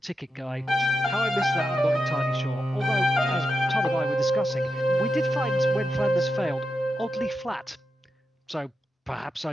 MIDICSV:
0, 0, Header, 1, 3, 480
1, 0, Start_track
1, 0, Key_signature, -3, "minor"
1, 0, Tempo, 500000
1, 9110, End_track
2, 0, Start_track
2, 0, Title_t, "Hurdy-gurdy"
2, 0, Program_c, 0, 110
2, 657, Note_on_c, 0, 79, 99
2, 1002, Note_off_c, 0, 79, 0
2, 1002, Note_on_c, 0, 77, 92
2, 1360, Note_off_c, 0, 77, 0
2, 1360, Note_on_c, 0, 79, 89
2, 1533, Note_off_c, 0, 79, 0
2, 1533, Note_on_c, 0, 75, 77
2, 1705, Note_off_c, 0, 75, 0
2, 1705, Note_on_c, 0, 74, 75
2, 1872, Note_off_c, 0, 74, 0
2, 1872, Note_on_c, 0, 75, 84
2, 2048, Note_off_c, 0, 75, 0
2, 2048, Note_on_c, 0, 75, 65
2, 2266, Note_off_c, 0, 75, 0
2, 2699, Note_on_c, 0, 79, 102
2, 3039, Note_off_c, 0, 79, 0
2, 3039, Note_on_c, 0, 77, 88
2, 3057, Note_on_c, 0, 75, 67
2, 3131, Note_off_c, 0, 75, 0
2, 3154, Note_off_c, 0, 77, 0
2, 3154, Note_on_c, 0, 77, 76
2, 3353, Note_off_c, 0, 77, 0
2, 3353, Note_on_c, 0, 79, 95
2, 3541, Note_off_c, 0, 79, 0
2, 3541, Note_on_c, 0, 79, 78
2, 3695, Note_off_c, 0, 79, 0
2, 3695, Note_on_c, 0, 72, 66
2, 4163, Note_off_c, 0, 72, 0
2, 4318, Note_on_c, 0, 72, 82
2, 6891, Note_off_c, 0, 72, 0
2, 9110, End_track
3, 0, Start_track
3, 0, Title_t, "Viola da gamba"
3, 0, Program_c, 1, 42
3, 307, Note_on_c, 1, 48, 63
3, 4305, Note_off_c, 1, 48, 0
3, 4318, Note_on_c, 1, 48, 60
3, 6921, Note_off_c, 1, 48, 0
3, 9110, End_track
0, 0, End_of_file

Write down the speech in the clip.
Ticket guy. How I missed that, I'm not entirely sure. Although, as Tom and I were discussing, we did find when Flanders failed oddly flat. So perhaps I